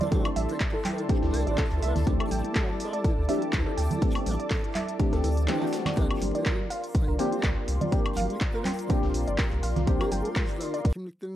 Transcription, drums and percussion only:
0.01 closed hi-hat, high conga, low conga
0.12 kick, closed hi-hat
0.25 closed hi-hat, high woodblock
0.36 closed hi-hat, open hi-hat, high conga
0.49 closed hi-hat
0.60 kick, snare, clap, closed hi-hat
0.85 clap, closed hi-hat, open hi-hat, high conga
0.98 closed hi-hat
1.09 kick, closed hi-hat
1.23 snare
1.34 closed hi-hat, open hi-hat
1.47 closed hi-hat
1.58 kick, snare, clap, closed hi-hat
1.71 closed hi-hat
1.82 closed hi-hat, open hi-hat
1.96 snare, closed hi-hat, low conga
2.07 kick, closed hi-hat
2.20 closed hi-hat, high woodblock
2.31 closed hi-hat, open hi-hat, high conga
2.45 closed hi-hat
2.55 kick, snare, clap, closed hi-hat
2.80 closed hi-hat, open hi-hat
2.93 closed hi-hat
3.04 kick, closed hi-hat
3.29 closed hi-hat, open hi-hat
3.42 closed hi-hat
3.53 kick, snare, clap, closed hi-hat
3.78 closed hi-hat, open hi-hat
3.91 closed hi-hat, high conga, low conga
4.02 kick, closed hi-hat
4.15 closed hi-hat, open hi-hat, high woodblock
4.26 closed hi-hat, open hi-hat, high conga
4.40 closed hi-hat
4.50 kick, snare, clap, closed hi-hat
4.64 closed hi-hat
4.75 clap, closed hi-hat, open hi-hat, high conga
4.89 closed hi-hat
5.00 kick, closed hi-hat
5.13 snare, closed hi-hat
5.24 closed hi-hat, open hi-hat
5.37 closed hi-hat
5.48 snare, clap, closed hi-hat
5.62 closed hi-hat
5.73 snare, closed hi-hat, open hi-hat
5.86 snare, closed hi-hat, low conga, high woodblock
5.97 kick, closed hi-hat
6.11 closed hi-hat, high woodblock
6.22 closed hi-hat, open hi-hat, high conga
6.35 closed hi-hat
6.46 kick, snare, clap, closed hi-hat
6.70 closed hi-hat, open hi-hat
6.84 closed hi-hat
6.95 kick, closed hi-hat
7.19 closed hi-hat, open hi-hat
7.32 closed hi-hat
7.43 kick, snare, clap, closed hi-hat
7.68 closed hi-hat, open hi-hat
7.81 closed hi-hat, high conga, low conga
7.92 kick, closed hi-hat
8.05 closed hi-hat, high woodblock
8.16 closed hi-hat, open hi-hat, high conga
8.30 closed hi-hat
8.41 kick, snare, clap, closed hi-hat
8.65 clap, closed hi-hat, open hi-hat, high conga
8.79 closed hi-hat
8.90 kick, closed hi-hat
9.03 snare
9.14 closed hi-hat, open hi-hat
9.28 closed hi-hat
9.38 kick, snare, clap, closed hi-hat
9.52 closed hi-hat
9.63 closed hi-hat, open hi-hat
9.76 snare, closed hi-hat, low conga
9.87 kick, closed hi-hat
10.01 closed hi-hat, high woodblock
10.12 closed hi-hat, open hi-hat, high conga
10.25 closed hi-hat
10.36 kick, snare, clap, closed hi-hat
10.61 closed hi-hat, open hi-hat
10.74 closed hi-hat
10.85 kick, closed hi-hat

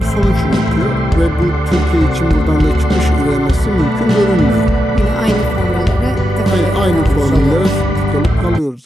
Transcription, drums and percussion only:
0.23 kick
0.38 floor tom
0.53 snare
0.68 floor tom
1.12 kick, floor tom
1.72 snare
2.01 floor tom
2.31 kick, floor tom
2.60 kick
2.75 floor tom
2.90 snare
3.05 floor tom
3.50 kick, floor tom
4.09 snare
4.39 floor tom
4.68 kick, floor tom
4.98 kick
5.28 snare
5.43 floor tom
5.87 kick, floor tom
6.46 snare
6.76 floor tom
7.06 kick, floor tom
7.36 kick
7.65 snare
7.80 floor tom
8.25 kick, floor tom

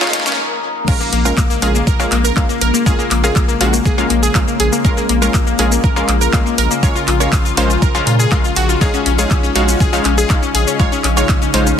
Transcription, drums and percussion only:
0.01 snare, shaker
0.07 snare
0.13 snare, open hi-hat
0.20 snare
0.26 snare, high conga, shaker
0.32 snare
0.88 kick, crash, shaker
1.01 shaker
1.13 open hi-hat
1.26 shaker
1.37 kick, clap, shaker
1.50 shaker
1.62 open hi-hat
1.75 shaker
1.87 kick, shaker
2.00 shaker
2.12 clap, open hi-hat
2.25 shaker
2.37 kick, clap, shaker
2.50 shaker
2.61 open hi-hat
2.74 shaker
2.86 kick, shaker
2.99 shaker
3.11 clap, open hi-hat
3.24 shaker
3.36 kick, clap, shaker
3.49 shaker
3.61 open hi-hat
3.74 shaker
3.85 kick, shaker
3.98 shaker
4.10 open hi-hat
4.23 shaker
4.35 kick, clap, shaker
4.48 shaker
4.60 open hi-hat
4.73 shaker
4.85 kick, shaker
4.98 shaker
5.09 open hi-hat
5.22 shaker
5.34 kick, clap, shaker
5.47 shaker
5.59 open hi-hat
5.72 shaker
5.84 kick, shaker
5.97 shaker
6.08 clap, open hi-hat
6.22 shaker
6.33 kick, clap, shaker
6.46 shaker
6.58 open hi-hat
6.71 shaker
6.83 kick, shaker
6.96 shaker
7.08 clap, open hi-hat
7.21 shaker
7.32 kick, clap, shaker
7.46 shaker
7.57 open hi-hat
7.70 shaker
7.82 kick, shaker
7.95 shaker
8.07 open hi-hat
8.20 shaker
8.32 kick, clap, shaker
8.45 shaker
8.56 open hi-hat
8.69 shaker
8.81 kick, shaker
8.94 shaker
9.06 open hi-hat
9.19 shaker
9.31 kick, clap, shaker
9.44 shaker
9.56 open hi-hat
9.69 shaker
9.80 kick, shaker
9.93 shaker
10.05 clap, open hi-hat
10.18 shaker
10.30 kick, clap, shaker
10.43 shaker
10.55 open hi-hat
10.68 shaker
10.80 kick, shaker
10.92 shaker
11.04 clap, open hi-hat
11.17 shaker
11.29 kick, clap, shaker
11.42 shaker
11.54 open hi-hat
11.67 shaker

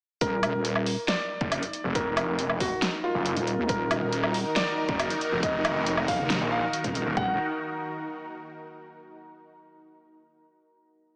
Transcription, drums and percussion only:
0.21 kick, closed hi-hat
0.43 closed hi-hat, low woodblock
0.65 closed hi-hat
0.76 low woodblock
0.86 open hi-hat
1.08 snare, closed hi-hat
1.41 kick
1.52 closed hi-hat, low woodblock
1.63 closed hi-hat
1.73 closed hi-hat
1.95 kick, closed hi-hat
2.17 closed hi-hat, low woodblock
2.39 closed hi-hat
2.50 low woodblock
2.60 kick, open hi-hat
2.82 snare, closed hi-hat
3.26 closed hi-hat
3.37 closed hi-hat
3.47 closed hi-hat
3.69 kick, closed hi-hat
3.91 closed hi-hat, low woodblock
4.13 closed hi-hat
4.23 low woodblock
4.34 open hi-hat
4.56 snare, closed hi-hat
4.89 kick
5.00 closed hi-hat, low woodblock
5.10 closed hi-hat
5.21 closed hi-hat
5.43 kick, closed hi-hat
5.65 closed hi-hat, low woodblock
5.87 closed hi-hat
5.97 low woodblock
6.08 kick, open hi-hat
6.30 snare, closed hi-hat
6.73 closed hi-hat
6.84 kick, closed hi-hat
6.95 closed hi-hat
7.17 kick

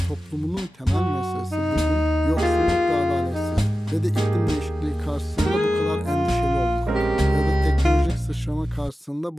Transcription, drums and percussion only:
0.57 snare
0.87 brush sweep, snare
1.77 snare, hi-hat pedal
2.38 snare
2.68 brush sweep, snare
3.58 snare, hi-hat pedal
3.87 snare
4.16 snare
4.48 brush sweep, snare
5.38 snare, hi-hat pedal
6.28 brush sweep, snare
7.18 snare, hi-hat pedal
7.78 snare
8.09 brush sweep, snare

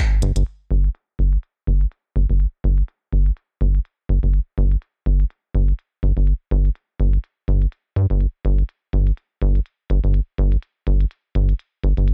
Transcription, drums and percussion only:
0.22 closed hi-hat
0.36 closed hi-hat
0.46 closed hi-hat
0.71 closed hi-hat
0.84 closed hi-hat
0.95 closed hi-hat
1.19 closed hi-hat
1.33 closed hi-hat
1.43 closed hi-hat
1.67 closed hi-hat
1.81 closed hi-hat
1.92 closed hi-hat
2.16 closed hi-hat
2.30 closed hi-hat
2.40 closed hi-hat
2.64 closed hi-hat
2.78 closed hi-hat
2.88 closed hi-hat
3.12 closed hi-hat
3.26 closed hi-hat
3.37 closed hi-hat
3.61 closed hi-hat
3.75 closed hi-hat
3.85 closed hi-hat
4.09 closed hi-hat
4.23 closed hi-hat
4.34 closed hi-hat
4.58 closed hi-hat
4.72 closed hi-hat
4.82 closed hi-hat
5.06 closed hi-hat
5.20 closed hi-hat
5.30 closed hi-hat
5.55 closed hi-hat
5.68 closed hi-hat
5.79 closed hi-hat
6.03 closed hi-hat
6.17 closed hi-hat
6.27 closed hi-hat
6.51 closed hi-hat
6.65 closed hi-hat
6.75 closed hi-hat
7.00 closed hi-hat
7.13 closed hi-hat
7.24 closed hi-hat
7.48 closed hi-hat
7.62 closed hi-hat
7.72 closed hi-hat
7.96 closed hi-hat
8.10 closed hi-hat
8.21 closed hi-hat
8.45 closed hi-hat
8.59 closed hi-hat
8.69 closed hi-hat
8.93 closed hi-hat
9.07 closed hi-hat
9.17 closed hi-hat
9.42 closed hi-hat
9.55 closed hi-hat
9.66 closed hi-hat
9.90 closed hi-hat
10.04 closed hi-hat
10.14 closed hi-hat
10.38 closed hi-hat
10.52 closed hi-hat
10.63 closed hi-hat
10.87 closed hi-hat
11.01 closed hi-hat
11.11 closed hi-hat
11.35 closed hi-hat
11.49 closed hi-hat
11.59 closed hi-hat
11.84 closed hi-hat
11.97 closed hi-hat
12.08 closed hi-hat

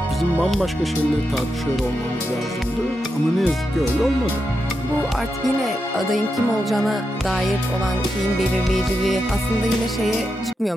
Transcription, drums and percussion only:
0.53 kick, closed hi-hat
0.95 closed hi-hat
1.37 cross-stick, closed hi-hat
1.79 kick, closed hi-hat
2.21 closed hi-hat
2.62 kick, closed hi-hat
3.05 cross-stick, closed hi-hat
3.46 closed hi-hat
3.87 closed hi-hat
4.29 closed hi-hat
4.70 cross-stick, closed hi-hat
5.12 kick, closed hi-hat
7.21 kick, crash
7.63 closed hi-hat
8.04 snare, closed hi-hat
8.46 closed hi-hat
8.67 kick
8.87 kick, closed hi-hat
9.29 kick, closed hi-hat
9.71 snare, closed hi-hat
10.13 closed hi-hat

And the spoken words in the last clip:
Bizim bambaşka şeyleri tartışıyor olmamız lazımdı ama ne yazık ki öyle olmadı. Bu artık yine adayın kim olacağına dair olan şeyin belirleyiciliği aslında yine şeye çıkmıyor